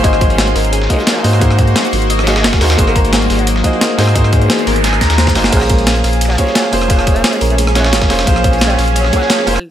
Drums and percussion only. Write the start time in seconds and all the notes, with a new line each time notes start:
0.04 kick, closed hi-hat
0.13 cross-stick, closed hi-hat
0.21 kick, closed hi-hat
0.30 closed hi-hat
0.38 snare, closed hi-hat
0.47 closed hi-hat
0.56 snare, closed hi-hat, open hi-hat
0.65 closed hi-hat
0.73 closed hi-hat
0.82 snare
0.90 kick, closed hi-hat
0.99 snare
1.07 snare, closed hi-hat
1.16 snare
1.24 closed hi-hat, open hi-hat
1.33 cross-stick, closed hi-hat
1.41 kick, closed hi-hat
1.50 cross-stick, closed hi-hat
1.59 kick, closed hi-hat
1.68 closed hi-hat
1.76 snare, closed hi-hat
1.85 closed hi-hat
1.93 closed hi-hat, open hi-hat
2.02 closed hi-hat
2.10 closed hi-hat
2.19 cross-stick
2.27 snare, closed hi-hat
2.36 snare, closed hi-hat
2.44 snare, closed hi-hat
2.53 kick, snare, closed hi-hat
2.61 snare, closed hi-hat, open hi-hat
2.70 cross-stick, snare, closed hi-hat
2.78 kick, closed hi-hat
2.87 cross-stick, closed hi-hat
2.96 kick, closed hi-hat
3.04 closed hi-hat
3.13 snare, closed hi-hat
3.22 closed hi-hat
3.30 snare, closed hi-hat, open hi-hat
3.39 closed hi-hat
3.47 closed hi-hat
3.56 snare
3.64 kick, closed hi-hat
3.73 closed hi-hat
3.81 snare, closed hi-hat
3.90 closed hi-hat
3.99 snare, closed hi-hat, open hi-hat
4.08 cross-stick
4.15 kick, closed hi-hat
4.24 cross-stick, closed hi-hat
4.33 kick, closed hi-hat
4.42 closed hi-hat
4.50 snare, closed hi-hat
4.59 closed hi-hat
4.67 snare, closed hi-hat, open hi-hat
4.76 closed hi-hat
4.84 snare, closed hi-hat
4.93 cross-stick
5.01 kick, snare, closed hi-hat
5.10 snare, closed hi-hat
5.18 snare, closed hi-hat
5.27 kick, snare, closed hi-hat
5.35 snare, closed hi-hat, open hi-hat
5.44 snare
5.52 kick, closed hi-hat, crash, ride
5.61 cross-stick, closed hi-hat
5.70 kick, closed hi-hat, ride
5.79 closed hi-hat
5.87 snare, closed hi-hat, ride
5.96 closed hi-hat
6.04 snare, closed hi-hat, open hi-hat, ride
6.13 closed hi-hat
6.21 closed hi-hat, ride
6.30 snare
6.38 kick, closed hi-hat, ride
6.47 snare
6.55 snare, closed hi-hat, ride
6.64 snare
6.73 closed hi-hat, open hi-hat, ride
6.81 cross-stick, closed hi-hat
6.90 kick, closed hi-hat, ride
6.99 cross-stick, closed hi-hat
7.07 kick, closed hi-hat, ride
7.16 closed hi-hat
7.24 snare, closed hi-hat, ride
7.33 closed hi-hat
7.41 closed hi-hat, open hi-hat, ride
7.50 closed hi-hat
7.58 closed hi-hat, ride
7.67 cross-stick
7.75 snare, closed hi-hat, ride
7.84 snare, closed hi-hat
7.93 snare, closed hi-hat, ride
8.02 kick, snare, closed hi-hat
8.10 snare, closed hi-hat, open hi-hat, ride
8.19 cross-stick, snare, closed hi-hat
8.27 kick, closed hi-hat, ride
8.36 cross-stick, closed hi-hat
8.44 kick, closed hi-hat, ride
8.53 closed hi-hat
8.61 snare, closed hi-hat, ride
8.70 closed hi-hat
8.79 snare, closed hi-hat, open hi-hat, ride
8.88 closed hi-hat
8.96 closed hi-hat, ride
9.04 snare
9.13 kick, closed hi-hat, ride
9.22 snare
9.30 snare, closed hi-hat, ride
9.39 snare
9.47 closed hi-hat, open hi-hat, ride
9.56 cross-stick, closed hi-hat